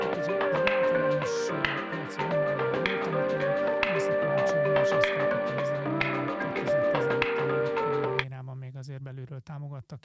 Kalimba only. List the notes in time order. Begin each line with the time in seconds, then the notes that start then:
0.01 F3
0.29 G4
0.56 G3
0.83 D4
0.95 A#3
1.22 F3
1.49 G3
1.77 G3
1.92 D4
2.19 D3
2.46 G3
2.74 C4
3.01 G3
3.13 G3
3.40 D4
3.67 D3
3.95 G4
4.22 G3
4.37 F3
4.65 G4
4.92 G3
5.19 D4
5.31 A#3
5.59 F3
5.86 G3
6.13 G3
6.28 G3
6.40 C4
6.56 F4
6.83 G3
7.10 C4
7.38 G3
7.50 G3
7.77 D3
8.04 D3